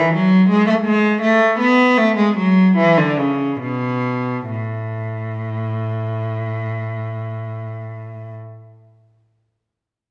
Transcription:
0.00 0.14 E3 medium
0.14 0.48 F#3 medium
0.49 0.66 G#3 medium
0.67 0.74 A3 medium
0.85 1.20 G#3 medium
1.21 1.58 A3 medium
1.59 1.96 B3 medium
1.97 2.16 A3 medium
2.17 2.35 G#3 medium
2.36 2.75 F#3 medium
2.77 2.96 E3 medium
2.98 3.17 D3 medium
3.18 3.60 C#3 medium
3.61 4.49 B2 medium
4.51 8.33 A2 medium

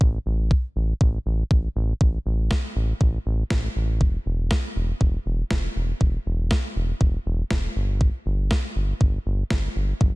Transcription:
0.01 0.18 A1 loud
0.01 kick loud
0.26 0.52 A1 loud
0.51 kick loud
0.76 0.93 A1 medium
1.01 1.18 A1 loud
1.01 kick loud
1.26 1.43 A1 loud
1.51 1.68 A1 medium
1.51 kick loud
1.76 1.93 A1 loud
2.01 2.18 A1 loud
2.01 kick loud
2.26 2.52 A1 medium
2.51 kick loud
2.51 snare loud
2.76 2.93 A1 loud
3.01 3.18 A1 loud
3.01 kick loud
3.26 3.43 A1 loud
3.50 3.68 A1 loud
3.50 kick loud
3.50 snare loud
3.76 4.02 A1 medium
4.01 4.18 E1 loud
4.01 kick loud
4.26 4.52 E1 loud
4.51 kick loud
4.51 snare loud
4.76 4.93 E1 medium
5.01 5.18 E1 loud
5.01 kick loud
5.26 5.43 E1 loud
5.51 5.68 E1 medium
5.51 kick loud
5.51 snare loud
5.76 5.93 E1 loud
6.01 6.18 E1 loud
6.01 kick loud
6.26 6.52 E1 medium
6.51 kick loud
6.51 snare loud
6.76 6.93 E1 medium
7.01 7.18 E1 loud
7.01 kick loud
7.26 7.43 E1 loud
7.51 7.68 E1 medium
7.51 kick loud
7.51 snare loud
7.76 8.11 G1 loud
8.01 kick loud
8.26 8.52 G1 loud
8.51 kick loud
8.51 snare loud
8.76 8.93 G1 medium
9.01 9.18 G1 loud
9.01 kick loud
9.26 9.43 G1 loud
9.50 9.68 G1 loud
9.50 kick loud
9.50 snare loud
9.76 9.93 G1 loud
10.01 10.15 G1 loud
10.01 kick loud
10.01 high tom medium

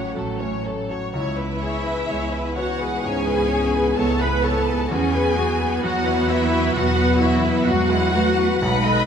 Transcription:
0.00 1.10 A1 medium
0.00 0.16 F#3 soft
0.00 0.78 F#3 medium
0.00 0.63 A3 medium
0.00 0.41 C#4 soft
0.00 0.78 C#4 medium
0.00 0.14 F#4 medium
0.00 0.90 F#4 soft
0.00 0.17 C#5 medium
0.00 0.66 C#5 soft
0.00 0.15 F#5 medium
0.15 1.04 A1 medium
0.15 0.56 F#3 soft
0.15 0.39 A4 medium
0.39 0.81 C#4 soft
0.39 0.65 C#5 medium
0.66 0.91 A4 soft
0.66 1.05 C#5 soft
0.90 1.15 F#4 soft
0.90 1.12 C#5 soft
1.13 3.00 C#2 medium
1.13 1.99 C#2 medium
1.13 4.85 E3 medium
1.13 4.86 B3 medium
1.13 2.53 E4 medium
1.13 1.37 C#5 medium
1.13 2.53 E5 medium
1.38 1.77 B4 soft
1.38 1.63 B4 soft
1.62 2.01 G#4 medium
1.62 1.86 C#5 medium
1.84 2.09 B4 medium
1.84 2.25 B4 soft
2.09 2.93 C#2 medium
2.09 2.48 G#3 soft
2.09 2.32 C#5 medium
2.33 2.72 E4 soft
2.33 2.57 B4 medium
2.57 3.04 F#4 medium
2.57 2.96 B4 soft
2.57 2.81 C#5 medium
2.57 3.05 F#5 medium
2.80 3.19 G#4 soft
2.80 3.04 B4 medium
3.03 3.87 C#2 medium
3.03 3.43 G#2 soft
3.03 3.94 C#4 medium
3.03 3.97 G#4 loud
3.03 3.26 C#5 medium
3.03 3.98 G#5 medium
3.27 3.51 B4 medium
3.27 3.66 B4 soft
3.49 3.89 G#4 medium
3.49 3.74 C#5 medium
3.74 3.97 B4 medium
3.74 4.12 B4 medium
3.97 4.79 C#2 medium
3.97 4.35 G#3 medium
3.97 4.90 B3 medium
3.97 4.21 A4 loud
3.97 4.19 C#5 medium
3.97 4.20 A5 medium
4.21 4.58 E4 medium
4.21 4.44 B4 loud
4.21 4.44 B4 medium
4.21 4.44 B5 medium
4.43 4.90 A4 loud
4.43 4.81 B4 medium
4.43 4.67 C#5 medium
4.43 4.90 A5 medium
4.66 4.91 G#4 soft
4.66 4.90 B4 medium
4.88 5.72 E2 medium
4.88 6.72 E2 medium
4.88 8.46 F#3 medium
4.88 8.46 B3 medium
4.88 5.37 C#4 medium
4.88 5.11 F#4 medium
4.88 5.82 G#4 loud
4.88 5.84 G#5 medium
5.13 5.37 B4 medium
5.13 5.52 B4 medium
5.37 7.66 B3 medium
5.37 5.60 F#4 medium
5.37 5.75 F#4 medium
5.61 5.84 B4 medium
5.61 5.98 B4 medium
5.84 6.65 E2 medium
5.84 6.20 F#3 medium
5.84 6.30 F#4 loud
5.84 6.05 F#4 medium
5.84 6.30 F#5 medium
6.06 6.43 E4 medium
6.06 6.29 B4 medium
6.29 6.75 E4 loud
6.29 6.52 F#4 medium
6.29 6.66 B4 medium
6.29 6.76 E5 loud
6.51 6.89 F#4 medium
6.51 6.75 B4 medium
6.74 7.55 E2 loud
6.74 7.12 B2 medium
6.74 6.96 F#4 medium
6.74 7.21 F#4 loud
6.74 7.21 F#5 loud
6.95 7.19 B4 medium
6.95 7.35 B4 medium
7.19 7.66 E4 loud
7.19 7.43 F#4 medium
7.19 7.58 F#4 medium
7.23 7.68 E5 medium
7.44 7.67 B4 medium
7.44 7.81 B4 medium
7.65 8.51 E2 medium
7.65 8.05 F#3 medium
7.65 8.15 G#3 loud
7.65 7.87 F#4 medium
7.65 8.62 F#4 loud
7.65 8.63 F#5 loud
7.90 8.29 E4 medium
7.90 8.14 B4 medium
8.13 8.62 A3 medium
8.13 8.38 F#4 medium
8.13 8.54 B4 medium
8.37 8.63 F#4 medium
8.37 8.62 B4 medium
8.60 9.07 B1 medium
8.60 9.07 F#3 medium
8.60 9.07 G#3 medium
8.60 9.07 D#4 medium
8.60 9.07 B4 loud
8.60 8.83 F#5 medium
8.60 9.07 B5 loud
8.85 9.07 A4 medium
8.85 9.07 D#5 medium

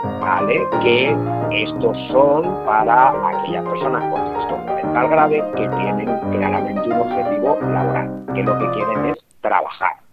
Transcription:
0.00 0.33 G#1 medium
0.00 0.32 G#2 medium
0.00 0.21 A#4 medium
0.00 0.24 A#5 medium
0.21 0.37 C5 medium
0.21 0.37 C6 medium
0.37 0.57 D#3 soft
0.37 0.57 G3 soft
0.37 0.57 D#4 soft
0.37 0.57 D5 medium
0.37 0.57 D6 medium
0.57 0.71 C5 medium
0.57 0.72 C6 medium
0.72 1.01 A#1 medium
0.72 1.01 A#2 medium
0.72 0.91 D#3 soft
0.72 0.92 G3 medium
0.72 0.92 D#4 soft
0.72 1.05 A#4 medium
0.72 1.05 G5 medium
0.72 1.07 A#5 medium
1.06 1.36 A#1 medium
1.06 1.36 A#2 medium
1.06 1.26 F3 soft
1.06 1.26 A#3 soft
1.06 1.27 D4 soft
1.06 1.26 G#4 medium
1.06 1.26 G#5 medium
1.26 1.41 F4 medium
1.26 1.41 F5 medium
1.41 1.69 D#2 medium
1.41 1.69 D#3 medium
1.41 2.61 D#4 medium
1.41 2.61 A#4 medium
1.41 2.64 D#5 medium
1.75 2.01 C2 soft
1.75 2.01 C3 soft
2.09 2.35 D#2 medium
2.09 2.35 D#3 medium
2.43 2.70 D2 soft
2.43 2.70 D3 medium
2.43 2.63 G#4 medium
2.43 2.64 G#5 medium
2.65 2.80 G4 soft
2.65 2.97 D#5 soft
2.65 2.99 G5 medium
2.78 3.06 D#3 medium
2.78 3.07 G4 medium
2.99 3.12 D5 medium
2.99 3.13 D6 medium
3.12 3.40 G3 medium
3.12 3.31 A#4 medium
3.12 3.32 C5 medium
3.12 3.32 C6 medium
3.32 3.64 A#4 medium
3.32 3.65 G5 medium
3.32 3.67 A#5 medium
3.47 3.75 F3 medium
3.47 3.75 G#4 medium
3.66 3.80 C5 medium
3.66 3.81 C6 medium
3.80 4.08 D#3 medium
3.80 4.01 G4 medium
3.80 4.00 A#4 medium
3.80 4.01 A#5 medium
4.01 4.15 G4 medium
4.01 4.15 G5 medium
4.16 4.45 D2 medium
4.16 4.45 D3 medium
4.16 4.34 G#4 medium
4.16 4.35 G#5 medium
4.35 4.49 A#4 medium
4.35 4.49 A#5 medium
4.49 4.69 F3 soft
4.49 4.69 A#3 soft
4.49 4.69 F4 medium
4.49 4.69 F5 medium
4.68 5.01 G4 medium
4.68 5.01 D#5 medium
4.68 5.03 G5 medium
4.83 5.12 D#2 medium
4.83 5.13 D#3 medium
5.03 5.17 A#4 medium
5.03 5.17 A#5 medium
5.17 5.36 G3 soft
5.17 5.37 A#3 soft
5.17 5.37 D#4 soft
5.17 5.37 F4 medium
5.17 5.38 F5 medium
5.38 5.70 D#4 medium
5.38 5.70 C5 soft
5.38 5.72 D#5 medium
5.53 5.82 C2 medium
5.53 5.82 C3 medium
5.72 5.86 A#4 medium
5.72 5.86 A#5 medium
5.86 6.06 G3 soft
5.86 6.06 C4 soft
5.86 6.06 D#4 soft
5.86 6.06 G#4 soft
5.86 6.06 G#5 medium
6.07 6.39 G4 medium
6.07 6.39 D#5 medium
6.07 6.41 G5 medium
6.22 6.50 G1 medium
6.22 6.51 G2 medium
6.42 6.55 G#4 medium
6.42 6.56 G#5 medium
6.56 6.75 G3 soft
6.56 6.75 C4 soft
6.56 6.75 D#4 soft
6.56 6.75 G4 medium
6.56 6.75 G5 medium
6.76 6.89 D#4 medium
6.76 6.90 D#5 medium
6.91 7.20 B1 medium
6.91 7.19 B2 medium
6.91 7.09 F4 medium
6.91 7.10 F5 loud
7.11 7.24 G4 medium
7.11 7.24 G5 medium
7.25 7.44 G3 soft
7.25 7.44 D4 medium
7.25 7.44 D5 medium
7.45 7.77 D#4 medium
7.45 7.77 C5 medium
7.45 7.78 D#5 medium
7.60 7.88 C2 medium
7.60 7.88 C3 medium
7.79 7.92 G4 medium
7.79 7.93 G5 medium
7.94 8.12 G3 soft
7.94 8.12 C4 soft
7.94 8.13 D#4 soft
8.28 8.56 C2 medium
8.28 8.56 C3 medium
8.46 8.60 D#5 medium
8.46 8.60 D#6 medium
8.60 8.79 F3 soft
8.60 8.79 A3 soft
8.60 8.79 F4 medium
8.60 8.79 D5 medium
8.60 8.80 D6 medium
8.80 9.13 C5 medium
8.80 9.14 C6 medium
8.95 9.14 D2 medium
8.95 9.14 D3 medium

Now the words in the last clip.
¿vale? Que estos son para aquellas personas con trastorno mental grave que tienen claramente un objetivo laboral, que lo que quieren es trabajar,